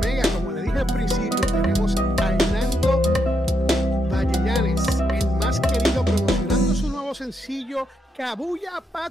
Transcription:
Already playing: E3 G3 B3 E4 B4 E5 F#5
0.02 E1, closed hi-hat
0.24 G4, snare, closed hi-hat
0.67 D#1 E4
0.78 E1
0.89 B3 F#5, closed hi-hat
1.10 G3 B4, closed hi-hat
1.31 B3 D#5, closed hi-hat
1.37 closed hi-hat
1.43 E1, cross-stick, closed hi-hat
1.48 closed hi-hat
1.53 E4 E5
1.64 G2, cross-stick
1.75 E1, closed hi-hat
1.97 B1 G4 D#5, closed hi-hat
2.18 E1 E5, cross-stick, closed hi-hat
2.40 E4, snare
2.51 E1
2.61 B3 B4, open hi-hat
2.72 E2, closed hi-hat
2.83 C2 E3 C4 G4 C5, closed hi-hat
3.04 E2 G3 D#5, closed hi-hat
3.15 C2, cross-stick, closed hi-hat
3.26 C4 E5
3.48 C2, closed hi-hat
3.69 E5, snare, closed hi-hat
4.12 B1 C4
4.23 C2
4.34 G3 F#5, closed hi-hat
4.55 E3 B4, closed hi-hat
4.77 G3 D#5, closed hi-hat
4.85 C2, cross-stick, closed hi-hat
4.92 closed hi-hat
4.99 C4 E5
5.10 cross-stick
5.20 C2, closed hi-hat
5.41 D#5 E5, closed hi-hat
5.53 C3
5.64 C2 E5, cross-stick, closed hi-hat
5.69 closed hi-hat
5.74 closed hi-hat
5.80 closed hi-hat
5.85 C4, snare
5.96 E2
6.07 G3 B4, snare
6.17 G2, closed hi-hat
6.28 E1 F#3 G3 B3 E4 B4, snare
6.50 E1 F#3 G3 B3 E4 B4, crash

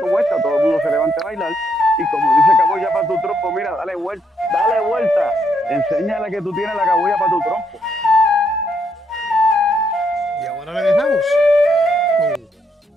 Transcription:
0.03 D5
0.26 E5
0.49 D5
0.71 E5
1.37 A#5
1.79 A5
2.00 G#5
2.22 A5
2.65 F5
2.86 E5
3.07 F5
4.37 F5
4.48 G#5
4.59 A5
4.69 E5
4.79 F5
4.88 E5
4.97 D5
5.21 F5
5.31 E5
5.42 D5
5.52 C#5
5.63 F5
5.75 E5
5.85 D5
5.97 C#5
6.08 F5
6.52 A#5
6.76 A5
6.97 G#5
7.18 A5
7.39 F5
7.82 A#5
8.04 A5
8.24 G#5
8.46 A5
8.66 F5
9.09 A#5
9.30 A5
9.51 G#5
9.71 A5
9.92 F5
10.74 E5
10.80 D5
11.01 C#5
11.21 D5
11.65 E5
11.86 F5
12.08 E5
12.29 D5

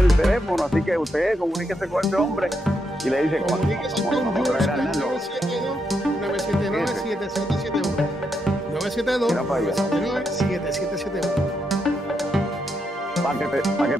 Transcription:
Already playing: G1 F6
0.10 F3, cross-stick, open hi-hat
0.24 G1 G3, cross-stick, shaker
0.34 G1 G4 A#4
0.48 low woodblock
0.52 D5
0.58 G1, open hi-hat, low woodblock
0.70 G3 G5, low conga
0.75 A#5
1.06 open hi-hat
1.55 F3, open hi-hat
1.69 G1
2.03 G3, open hi-hat
2.18 G1 D4
2.27 G1
2.42 low woodblock
2.52 G1, open hi-hat, low woodblock
2.66 G3, low conga
3.00 open hi-hat
3.48 F3, open hi-hat, low woodblock
3.63 G1, low conga
3.97 G3, open hi-hat
4.11 G1 D4, low woodblock
4.21 G1
4.36 low woodblock
4.45 G1, open hi-hat, low woodblock
4.60 G3, low conga
4.94 open hi-hat
5.42 F3, open hi-hat
5.56 G1
5.90 G3, open hi-hat
6.05 G1 D4
6.15 G1
6.29 low woodblock
6.39 G1, open hi-hat, low woodblock
6.53 G3, low conga
6.87 open hi-hat
7.36 G3, open hi-hat, low woodblock
7.50 F1, low conga
7.74 D4
7.84 G2 G3, open hi-hat
7.98 G1 D3, low woodblock
8.08 G1
8.22 low woodblock
8.32 G1, open hi-hat, low woodblock
8.47 G3, low conga
8.81 open hi-hat
9.29 F3, open hi-hat
9.43 G1
9.70 F5
9.77 G3, open hi-hat
9.92 G1 D4
10.02 G1
10.16 low woodblock
10.26 G1, open hi-hat, low woodblock
10.40 G3 C6, low conga
10.74 open hi-hat
11.23 F3, open hi-hat, low woodblock
11.37 G1, low conga
11.71 G3, open hi-hat
11.85 G1 D4, low woodblock
11.95 G1
12.10 low woodblock
12.19 G1, open hi-hat, low woodblock
12.34 G3, low conga
12.68 open hi-hat
13.16 F3, open hi-hat
13.30 G1
13.64 G3, open hi-hat
13.79 G1 D4
13.89 G1

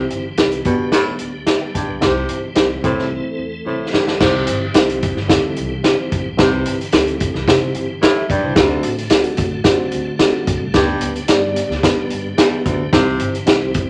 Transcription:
Already playing: E3 G3 C4 E4 G4 C5
0.10 G1, closed hi-hat
0.37 C2 C4 E4 G4 B4, snare, closed hi-hat
0.51 closed hi-hat
0.65 G1 B2 D3 B3 D4 G4 B4, kick, closed hi-hat
0.92 A2, snare, closed hi-hat
1.06 muted upright bass stroke
1.19 D2, closed hi-hat
1.47 G4 E5, snare, closed hi-hat
1.61 B4 G5
1.75 B1 G2 A5, kick, closed hi-hat
1.89 B1 B4 G5
2.01 C2 C3 E3 G3 C4 E4 G4 C5, kick, snare, closed hi-hat
2.29 G1, closed hi-hat
2.55 C2 C4 E4 G4 C5, snare, closed hi-hat
2.84 C2 A2 A3 C4 E4 A4 C5, kick, closed hi-hat
2.99 snare
3.25 muted upright bass stroke
3.39 E2
3.66 C2 A2 C4 E4 A4 C5
3.93 B1 G2, snare
4.07 snare
4.20 C2 C3 E3 G3 C4 E4 G4 C5, kick, snare, crash
4.47 G1, closed hi-hat
4.74 C2 C4 E4 G4 C5, snare, closed hi-hat
4.89 closed hi-hat
5.02 kick, closed hi-hat
5.17 G1, snare
5.28 D2 C4 E4 G4 A4, kick, snare, closed hi-hat
5.56 C2, closed hi-hat
5.83 C4 E4 G4 C5, snare, closed hi-hat
6.12 B1, kick, closed hi-hat
6.25 B1
6.37 C2 C3 C4 E4 G4 B4, kick, snare, closed hi-hat
6.66 G1, closed hi-hat
6.81 closed hi-hat
6.92 D2 C4 E4 G4 A4, snare, closed hi-hat
7.07 closed hi-hat
7.20 kick, closed hi-hat
7.34 C2, snare
7.47 C3 C4 E4 G4 C5, kick, snare, closed hi-hat
7.74 G1, closed hi-hat
8.02 A2 B4 G5, snare, closed hi-hat
8.18 G4 E5
8.29 B1 G2 D5, kick, closed hi-hat
8.43 C2 E4 C5
8.56 D2 A3 C4 D4 F#4 A4, kick, snare, closed hi-hat
8.60 D3 F#4
8.83 A1, closed hi-hat
8.98 closed hi-hat
9.10 D2 C4 D4 E4 A4, snare, closed hi-hat
9.19 F#4
9.24 closed hi-hat
9.37 A1, kick, closed hi-hat
9.64 C4 D4 F4 C5, kick, snare, closed hi-hat
9.72 F#4
9.79 muted upright bass stroke
9.91 D2, closed hi-hat
10.19 C4 D4 F#4 A4, snare, closed hi-hat
10.47 B1, kick, closed hi-hat
10.59 C2
10.74 D2 G2 D3 G3 B3 D4 G4 B4, kick, snare, closed hi-hat
11.01 D2, closed hi-hat
11.16 closed hi-hat
11.28 G2 B3 D4 G4 D5, snare, closed hi-hat
11.56 closed hi-hat
11.69 D2, snare
11.83 B3 D4 G4 B4, kick, snare, closed hi-hat
11.98 muted upright bass stroke
12.10 G2, closed hi-hat
12.37 E2 B3 D4 G4 B4, snare, closed hi-hat
12.65 D2, kick, closed hi-hat
12.93 C2 C3 E3 C4 E4 G4 C5, kick, snare, closed hi-hat
13.19 G1, closed hi-hat
13.35 closed hi-hat
13.46 C2 C4 E4 G4 C5, snare, closed hi-hat
13.74 kick, closed hi-hat

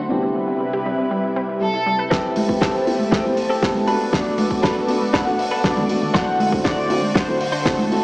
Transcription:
0.09 C3 G3 B3 D4 E4 G4 B4
0.23 C4
0.35 G3
0.48 E4
0.60 G3
0.73 G4
0.86 G3
0.98 C4
1.11 G3
1.24 E4
1.36 C4
1.49 E4
1.61 G3 A4
1.74 E4
1.86 G3
1.99 B4
2.10 A3 C4 E4 G4 A4 B4 E5 A5, kick, snare
2.36 open hi-hat, high conga
2.48 C4 E4 G4 B4, kick
2.61 C4 G4 A4 C5, kick, snare
2.86 B3 C4 E4 G4, muted clean electric guitar stroke, open hi-hat
2.99 high conga
3.11 C4 G4 A4 C5, kick, snare
3.24 B3 C4 E4 G4
3.37 muted clean electric guitar stroke, open hi-hat
3.49 C4 G4 A4
3.62 B3 C4 E4 G4 A4, kick, snare
3.75 high conga
3.87 A3 B3 D4 F#4 A4 B4 D5, open hi-hat
4.12 A3 B3 D4 F#4 D5, kick, snare
4.38 open hi-hat, high conga
4.50 A3 B3 D4 F#4, kick
4.63 D4 A4 B4, kick, snare
4.88 A3 B3 D4 F#4, muted clean electric guitar stroke, open hi-hat
5.01 high conga
5.13 D4 A4 B4 F#5, kick, snare
5.26 A3 B3 D4 F#4
5.38 muted clean electric guitar stroke, open hi-hat
5.51 D4 A4 B4
5.64 A3 B3 D4 F#4 D5, kick, snare
5.77 high conga, low conga
5.89 A3 B3 D4 F#4, open hi-hat
6.02 low conga
6.13 D3 A3 C4 D4 E4 F#4 C5 F#5, kick, snare
6.40 open hi-hat, high conga
6.52 A3 C4 E4 F#4, kick
6.64 D4 F#4 D5, kick, snare
6.89 A3 C4 E4 F#4, muted clean electric guitar stroke, open hi-hat
7.02 high conga
7.14 D4 F#4 C5, kick, snare
7.27 A3 C4 E4 F#4
7.40 muted clean electric guitar stroke, open hi-hat
7.52 D4 F#4 C5
7.65 A3 C4 E4 F#4 A4, kick, snare
7.79 high conga
7.90 A3 C4 E4 F#4, open hi-hat

